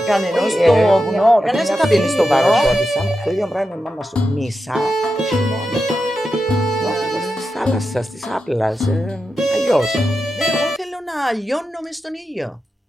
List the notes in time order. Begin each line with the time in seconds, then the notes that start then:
Already playing: A4 C#5
0.34 B4
0.59 B4
0.65 A4, darbuka dum
1.26 darbuka tek
1.54 C#5, darbuka ka
1.69 darbuka ka
1.83 D5, darbuka dum
1.92 C#5
1.97 D5
2.28 darbuka ka
2.42 darbuka ka
2.71 darbuka tek
2.85 darbuka ka
2.99 darbuka dum
3.29 darbuka ka
3.57 darbuka tek
3.71 darbuka ka
3.86 darbuka tek
4.01 darbuka ka
4.16 riq, darbuka dum
4.45 riq
4.60 darbuka ka
4.74 A4, darbuka ka
5.03 riq, darbuka tek
5.18 C#5
5.32 B4, riq, darbuka dum
5.62 riq
5.72 C#5 D5
5.89 B4, riq, darbuka tek
6.06 riq
6.16 A4, darbuka ka
6.25 B4
6.31 A4
6.48 riq, darbuka dum
6.79 riq
6.93 darbuka ka
7.37 riq
7.65 riq, darbuka dum
7.94 riq, darbuka ka
8.23 riq, darbuka tek
8.38 riq
8.53 darbuka ka
8.68 darbuka ka
8.80 riq, darbuka dum
9.09 riq, darbuka ka
9.26 darbuka ka
9.38 C#5
9.67 riq, darbuka tek
9.82 E5
9.94 D5, riq, darbuka dum
10.27 riq, darbuka ka
10.41 D5 E5
10.47 E5
10.54 D5, riq, darbuka tek
10.70 riq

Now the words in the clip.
κανενός Όχι, στο ε, έχω μια- βουνό, έχω κανένας μια δεν θα πίνει φίλη στο βουνό. παροσιώτησα, Το ίδιο πράγμα η μάμα σου. Μισά το χειμώνα. Είναι Ναι, άνθρωπος ναι. της θάλασσας, της άπλας. Ε, Αλλιώς. Ναι, εγώ θέλω να λιώνω μες στον ήλιο.